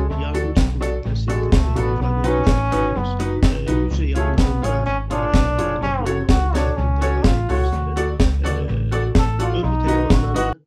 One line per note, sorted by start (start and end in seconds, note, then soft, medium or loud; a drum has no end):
0.10 0.50 D2 loud
0.10 0.33 A3 medium
0.33 0.45 D4 medium
0.33 0.45 F#4 medium
0.33 0.50 F#4 medium
0.33 0.45 A4 loud
0.33 0.50 A4 medium
0.33 0.50 D5 medium
0.33 closed hi-hat medium
0.57 0.97 B1 medium
0.57 kick loud
0.57 snare loud
0.80 0.92 D4 medium
0.80 0.97 F#4 medium
0.80 0.92 F#4 medium
0.80 0.97 A4 medium
0.80 0.93 A4 loud
0.80 0.97 D5 medium
0.80 closed hi-hat medium
1.05 1.45 A1 loud
1.28 1.56 G#3 medium
1.28 1.40 D4 medium
1.28 1.44 F#4 medium
1.28 1.40 F#4 medium
1.28 1.45 A4 loud
1.28 1.40 A4 loud
1.28 1.45 D5 loud
1.28 closed hi-hat medium
1.52 1.74 C#2 medium
1.52 1.82 A3 medium
1.52 kick loud
1.52 snare loud
1.76 1.97 A1 medium
1.76 1.88 D4 medium
1.76 1.92 F#4 medium
1.76 1.88 F#4 medium
1.76 1.92 A4 medium
1.76 1.88 A4 loud
1.76 1.93 D5 loud
1.76 closed hi-hat medium
1.80 2.01 B3 medium
2.00 2.40 B1 loud
2.00 2.29 B3 loud
2.24 2.35 D#4 medium
2.24 2.40 D#4 medium
2.24 2.35 F#4 medium
2.24 2.41 F#4 medium
2.24 2.36 B4 loud
2.24 2.41 B4 medium
2.24 closed hi-hat medium
2.28 2.99 C#4 loud
2.47 2.69 A1 medium
2.47 kick loud
2.47 snare loud
2.71 2.92 G#1 medium
2.71 2.83 D#4 medium
2.71 2.88 D#4 medium
2.71 2.83 F#4 medium
2.71 2.88 F#4 loud
2.71 2.83 B4 loud
2.71 2.89 B4 loud
2.71 closed hi-hat medium
2.96 3.36 F#1 loud
2.96 3.21 B3 medium
3.19 3.30 D#4 medium
3.19 3.36 D#4 medium
3.19 3.31 F#4 medium
3.19 3.36 F#4 medium
3.19 3.31 B4 loud
3.19 3.36 B4 medium
3.19 closed hi-hat medium
3.43 3.64 G#1 medium
3.43 kick loud
3.43 snare loud
3.66 3.87 B1 medium
3.66 3.78 D#4 medium
3.66 3.84 D#4 medium
3.66 3.78 F#4 medium
3.66 3.84 F#4 medium
3.66 3.79 B4 loud
3.66 3.84 B4 medium
3.66 closed hi-hat medium
3.91 4.31 C#2 loud
4.15 4.42 A3 medium
4.15 4.26 F4 medium
4.15 4.32 F4 medium
4.15 4.26 G#4 medium
4.15 4.32 G#4 medium
4.15 4.27 C#5 loud
4.15 4.32 C#5 medium
4.15 closed hi-hat medium
4.38 4.60 B1 medium
4.38 4.66 B3 medium
4.38 kick loud
4.38 snare loud
4.62 4.83 A1 medium
4.62 4.85 C#4 medium
4.62 4.73 F4 medium
4.62 4.79 F4 medium
4.62 4.74 G#4 medium
4.62 4.79 G#4 medium
4.62 4.74 C#5 loud
4.62 4.80 C#5 medium
4.62 closed hi-hat medium
4.86 5.27 G#1 loud
4.86 4.97 C#4 loud
5.10 5.77 D4 loud
5.10 5.21 F4 medium
5.10 5.26 F4 medium
5.10 5.22 G#4 medium
5.10 5.27 G#4 medium
5.10 5.22 C#5 loud
5.10 5.27 C#5 medium
5.10 closed hi-hat medium
5.34 5.55 B1 medium
5.34 kick loud
5.34 snare loud
5.58 5.78 F1 medium
5.58 5.69 F4 medium
5.58 5.74 F4 medium
5.58 5.69 G#4 medium
5.58 5.75 G#4 medium
5.58 5.70 C#5 loud
5.58 5.75 C#5 loud
5.58 closed hi-hat medium
5.81 6.22 F#1 loud
5.81 6.05 C#4 medium
6.05 6.17 F#4 medium
6.05 6.22 F#4 medium
6.05 6.17 A4 medium
6.05 6.22 A4 medium
6.05 6.17 C#5 loud
6.05 6.23 C#5 medium
6.05 closed hi-hat medium
6.29 6.70 C#2 medium
6.29 6.56 F#4 loud
6.29 kick loud
6.29 snare loud
6.53 6.78 D4 medium
6.53 6.69 F#4 medium
6.53 6.65 F#4 medium
6.53 6.70 A4 medium
6.53 6.65 A4 medium
6.53 6.70 C#5 medium
6.53 6.66 C#5 loud
6.53 snare medium
6.53 closed hi-hat medium
6.76 7.18 C#2 medium
6.76 7.26 C#4 medium
7.01 7.12 F#4 loud
7.01 7.17 F#4 medium
7.01 7.13 A4 medium
7.01 7.18 A4 medium
7.01 7.13 C#5 loud
7.01 7.18 C#5 medium
7.01 closed hi-hat medium
7.24 7.46 A1 medium
7.24 7.52 F4 medium
7.24 kick loud
7.24 snare loud
7.49 7.69 C#2 medium
7.49 7.60 F#4 medium
7.49 7.65 F#4 medium
7.49 7.98 F#4 medium
7.49 7.60 A4 medium
7.49 7.66 A4 medium
7.49 7.61 C#5 loud
7.49 7.66 C#5 loud
7.49 open hi-hat medium
7.72 8.13 D2 loud
7.72 hi-hat pedal medium
7.96 8.08 F#4 medium
7.96 8.13 F#4 medium
7.96 8.08 A4 medium
7.96 8.13 A4 medium
7.96 8.08 D5 loud
7.96 8.13 D5 medium
7.96 closed hi-hat medium
8.20 8.42 C#2 medium
8.20 kick loud
8.20 snare loud
8.44 8.65 D2 loud
8.44 8.55 F#4 loud
8.44 8.61 F#4 medium
8.44 8.55 A4 medium
8.44 8.61 A4 medium
8.44 8.56 D5 loud
8.44 8.61 D5 loud
8.44 closed hi-hat medium
8.69 9.09 A1 loud
8.91 9.03 F#4 medium
8.91 9.08 F#4 medium
8.91 9.03 A4 medium
8.91 9.09 A4 medium
8.91 9.04 D5 loud
8.91 9.09 D5 medium
8.91 closed hi-hat medium
9.15 9.56 A1 medium
9.15 9.40 A4 loud
9.15 kick loud
9.15 snare loud
9.39 9.65 F4 medium
9.39 9.50 F#4 loud
9.39 9.56 F#4 medium
9.39 9.51 A4 medium
9.39 9.56 A4 medium
9.39 9.51 D5 loud
9.39 9.56 D5 medium
9.39 closed hi-hat medium
9.64 10.04 B1 loud
9.64 10.14 D#4 loud
9.86 10.03 D#4 medium
9.86 10.03 F#4 loud
9.86 9.98 F#4 loud
9.86 9.99 B4 medium
9.86 10.03 B4 medium
9.86 9.99 D#5 loud
9.86 closed hi-hat medium
10.10 10.32 A1 loud
10.10 10.36 F#4 medium
10.10 kick loud
10.10 snare loud
10.34 10.53 G#1 medium
10.34 10.50 D#4 medium
10.34 10.46 F#4 medium
10.34 10.51 F#4 medium
10.34 10.53 F#4 medium
10.34 10.46 B4 medium
10.34 10.51 B4 loud
10.34 10.46 D#5 loud
10.34 closed hi-hat medium